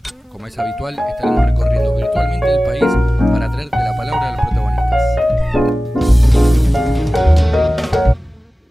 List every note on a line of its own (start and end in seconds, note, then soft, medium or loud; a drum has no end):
0.59 0.95 F5 medium
0.98 1.60 D#5 soft
0.98 1.24 G#5 medium
1.23 1.35 G#3 soft
1.23 1.35 A#3 soft
1.23 1.36 D#4 medium
1.23 1.36 F4 medium
1.23 1.36 F#5 medium
1.36 2.00 A#1 medium
1.36 1.43 F5 medium
1.61 1.74 D#5 medium
1.76 2.52 G#4 soft
1.76 2.02 C#5 medium
2.02 2.14 D#5 medium
2.15 2.79 A#1 medium
2.15 2.42 F5 medium
2.42 2.82 F#4 soft
2.42 2.82 C#5 medium
2.81 2.93 F#3 medium
2.81 2.93 A#3 soft
2.81 2.93 C#4 soft
2.81 2.93 F4 medium
2.81 3.56 F#4 soft
2.81 3.55 A#4 medium
2.94 3.57 A#1 medium
3.19 3.31 F#3 medium
3.19 3.32 A#3 soft
3.19 3.32 C#4 soft
3.19 3.32 D#4 medium
3.73 4.36 A#1 medium
3.73 4.12 F#5 medium
4.12 4.76 F#5 medium
4.12 4.36 A#5 medium
4.38 4.74 G#5 medium
4.51 5.15 A#1 medium
4.78 4.90 F#5 medium
4.92 5.66 C#5 soft
4.92 5.17 F5 medium
5.17 5.57 D#5 medium
5.30 5.93 A#1 medium
5.54 5.67 G#3 medium
5.54 5.67 B3 soft
5.54 5.67 D4 medium
5.54 5.68 F4 medium
5.54 6.73 G#4 soft
5.54 6.73 D5 medium
5.94 6.07 G#3 soft
5.94 6.07 B3 soft
5.94 6.07 D4 soft
5.94 6.07 F4 medium
6.08 6.72 A#1 medium
6.34 6.46 G#3 medium
6.34 6.47 B3 soft
6.34 6.47 D4 soft
6.34 6.47 F4 medium
6.74 7.23 G#4 soft
6.74 7.23 D5 soft
6.74 7.10 F5 medium
6.87 7.23 A#1 medium
7.14 7.52 A#4 soft
7.14 7.88 C#5 medium
7.14 7.50 F#5 medium
7.25 7.87 D#2 medium
7.53 8.15 F#4 soft
7.53 7.92 A#4 soft
7.53 7.93 D#5 medium
7.91 8.15 A#4 medium
7.91 8.15 C#5 medium
7.91 8.15 F#5 medium
7.91 muted upright bass stroke soft
8.05 8.15 A#1 medium